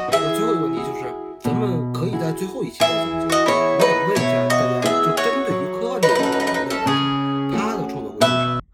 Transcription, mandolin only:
0.12 G#4
2.80 G#4
3.30 F#4
3.46 E4
3.80 D#4
4.15 E4
4.50 F#4
4.82 G#4
5.17 F#4
6.03 D#4
6.11 D#4
6.19 D#4
6.26 D#4
6.33 D#4
6.41 D#4
6.47 D#4
6.55 D#4
6.72 C#4
6.88 C#4
8.21 B4

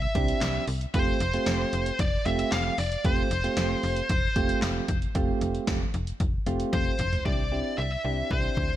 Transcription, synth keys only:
0.15 C4 D4 E4 G4
0.94 A3 C4 F4 G4
1.34 A3 C4 F4 G4
2.26 A3 C4 F4 G4
3.04 A3 C4 F4 G4
3.44 A3 C4 F4 G4
4.36 A3 C4 F4 G4
5.15 A3 C4 F4 G4
6.47 A3 C4 F4 G4
7.25 C4 D4 E4 G4
7.52 C4 D4 E4 G4
8.04 C4 D4 E4 G4

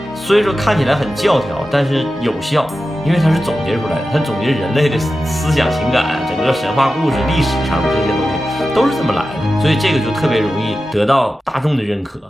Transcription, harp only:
Already playing: C3 G3 A#3 D#4 G4 A#4
0.16 G3
0.42 G#2
0.67 D#3
0.93 C4
1.43 G#4
1.69 D#4
1.95 D#3
2.20 C4
2.45 D#3
2.71 G2
2.96 D3
3.21 D4
3.46 G4
3.71 A#4
3.94 G4
4.19 D3
4.43 D4
4.68 D3
4.92 D#3
5.17 A#3
5.40 D#4
5.64 F#4
5.90 A#4
6.14 F#4
6.38 A#3
6.63 D#4
6.88 A#3
7.12 C3
7.36 G3
7.60 D#4
7.84 G4
8.35 G4
8.61 G3
9.14 G3
9.41 G#2
9.69 D#3
9.96 D#4
10.23 G#4
10.49 C5
10.77 G#4

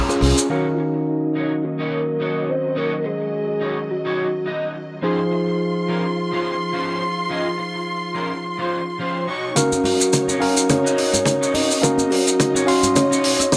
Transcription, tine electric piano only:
0.09 C#4 F4 G#4
0.50 D#3 C#4 F#4 A#4 F5
5.02 F3 D#4 F4 G#4 C5
9.55 C#4 F#4 A#4 F5
10.40 C#4 F#4 A#4 F5
11.81 C#4 F#4 A#4 F5
12.66 C#4 F#4 F5 C6

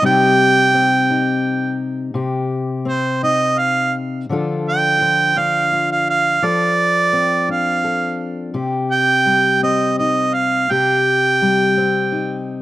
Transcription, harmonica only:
0.06 G5
2.89 C5
3.23 D#5
3.59 F5
4.69 G5
5.38 F5
5.92 F5
6.10 F5
6.46 D5
7.51 F5
8.92 G5
9.63 D#5
9.99 D#5
10.34 F5
10.71 G5

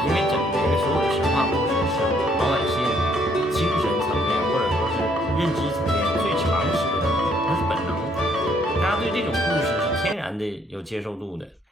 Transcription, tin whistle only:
0.09 G5
0.34 B5 C#6
0.53 A5
0.66 B5
0.95 G5
1.23 A5
1.53 B5
1.69 C#6
1.82 A5
1.98 C#6
2.11 B5
2.28 A5
2.40 D6
3.55 D6
3.71 C#6
3.83 B5
4.00 A5
4.13 D6
4.42 B5
4.72 A5
4.80 B5
4.91 A5
5.01 E5
5.88 E6
6.04 D6
6.18 C#6
6.34 B5
6.46 E6
6.75 D6
7.04 C#6
7.32 A5
8.15 C#6
8.19 D6
8.36 C#6
8.47 B5
8.64 A5
8.76 D6
9.34 G6
9.50 F#6
9.64 E6
9.80 D6
9.92 G6

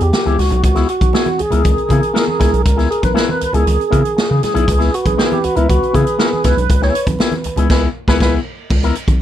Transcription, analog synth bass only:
0.01 E2
0.26 C#2
0.39 C#2
0.51 B1
0.64 C#2
1.01 B1
1.40 C#2
1.52 C#2
1.65 C#2
1.90 C#3
2.41 C#2
2.53 B1
2.66 C#2
3.03 B1
3.42 C#2
3.54 C#2
3.67 C#2
3.93 C#3
4.31 C#3
4.56 B1
4.69 C#2
5.06 B1
5.44 C#2
5.57 C#2
5.70 C#2
5.95 C#3
6.45 C#2
6.57 B1
6.70 C#2
7.07 B1
7.45 C#2
7.57 C#2
7.70 C#2
8.08 C#2
8.21 C#2
8.71 C#2
9.08 B1

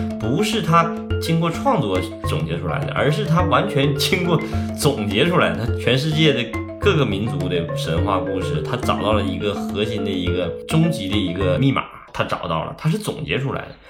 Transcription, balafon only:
Already playing: A3 A4
0.10 E5
0.23 A4
0.39 A3 F#5
0.68 B4
0.81 A3 A4
1.10 A4
1.26 B4
1.54 A3
1.67 C#5
1.96 E4
2.11 E5
2.24 D3
2.69 D3 F#5
2.81 E5
2.96 F#5
3.10 D3 E5
3.26 D5
3.39 D4 B4
3.54 C#5
3.67 A4
3.83 D3 G4
3.96 A4
4.11 G4
4.24 A3 A4
4.39 E4
4.53 A3
4.69 E5
4.82 A4
4.98 A3 F#5
5.26 B4
5.39 A3
5.68 A4
5.84 B4
6.12 A3
6.25 C#5
6.53 E4
6.68 E5
6.82 D3
7.27 D3 F#5
7.40 E5
7.55 D5
7.68 D3 C#5
7.84 B4
7.98 D4 A4
8.13 C#5
8.27 B4
8.41 D3 A4
8.55 G4
8.69 F#4
8.83 A3 E4
8.98 D4
9.11 A3
9.27 E5
9.40 A4
9.56 A3 F#5
9.85 B4
9.98 A3 A4
10.27 A4
10.42 B4
10.70 A3
10.83 C#5
11.12 E4
11.27 E5
11.41 D3
11.56 A4

